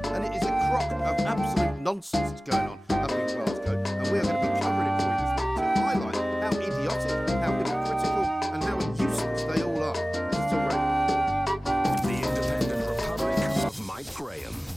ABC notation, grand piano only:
X:1
M:4/4
L:1/16
Q:1/4=158
K:Gm
V:1 name="Grand piano"
[B,DFA]3 z [B,DFA]4 z [B,DFc]3 z [B,DFA]3 | [DF_A]2 z4 [DFA]2 z2 [EFG]2 z2 [EFG]2 | [K:Cm] [B,CEG]6 z4 [B,DEG]3 z [B,DEG] z | [B,DF=A]6 z4 [B,D=EG]3 z [B,DEG] z |
[A,CEG]6 z4 [A,CEB]3 z [A,CEG] z | [B,EGd]6 z4 [=A,CEG]3 z [A,CEG] z | [D,CFG]6 z4 [CDFB]3 z [CDFB] z | [CDFA]6 z4 [=B,DFG]3 z [B,DFG] z |
[B,CEG]6 z4 [=B,^C=EG]3 z [B,CEG] z |]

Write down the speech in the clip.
And it is a crock of absolute nonsense that's going on up in Glasgow. And we are going to be covering it for you this week to highlight how idiotic, how hypocritical, and how useless they all are. This is Talk Radio. The Independent Republic of Mike Graham